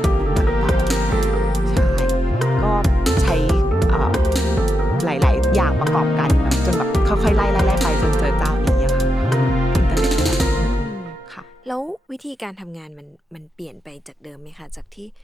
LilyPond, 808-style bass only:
\new Staff \with { instrumentName = "808-style bass" } { \clef bass \time 4/4 \key g \minor \tempo 4 = 139 g,,8 f,,16 g,,8. g,,4 g,,4. | f,,4~ f,,16 c8~ c32 f,,8~ f,,32 f,,8 f,16 f,,8. | g,,8 g,16 g,,8 g,16 d,4 g,,8. d16 r8 | c,4~ c,16 ees4~ ees16 c,4 r8 |
g,,8 f,,16 g,,8. g,,4 g,,4. | f,,4~ f,,16 c8~ c32 f,,8~ f,,32 f,,4 f,16 f,,16 | g,,4 r2. | }